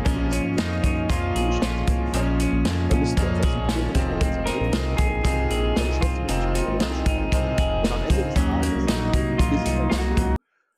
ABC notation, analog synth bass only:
X:1
M:4/4
L:1/16
Q:1/4=116
K:Fphr
V:1 name="Analog synth bass" clef=bass
B,,,3 A,,, F,,2 G,,2 F,,2 B,,,2 B,,,2 C,,2 | B,,,3 B,,, F,,2 B,,2 F,,2 B,,,4 F,,,2- | F,,,3 B,,, C,,2 B,,,2 C,,2 B,,,2 C,,2 C,,2 | F,,,3 A,,, C,,2 A,,,2 C,,2 F,,,4 D,,2 |
E,,3 C,, B,,,2 C,,2 B,,,2 C,,2 C,,2 D,,2 |]